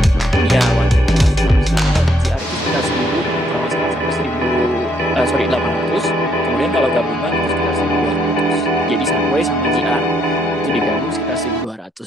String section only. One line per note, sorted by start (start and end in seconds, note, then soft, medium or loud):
0.00 2.33 E3 medium
0.00 2.34 D4 medium
0.00 2.36 C#5 medium
0.00 2.33 G5 medium
2.37 11.64 E2 medium
2.37 11.64 D3 medium
2.37 11.64 G#3 medium
2.37 6.99 E5 medium
7.03 11.64 F#5 medium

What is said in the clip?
Ya, one day pass itu misalnya JR itu sekitar 1000 kalau nggak salah sampai 1000 eh, sorry 800. Kemudian kalau gabungan itu sekitar 1200. Jadi subway sama JR Oh. itu digabung sekitar 1200.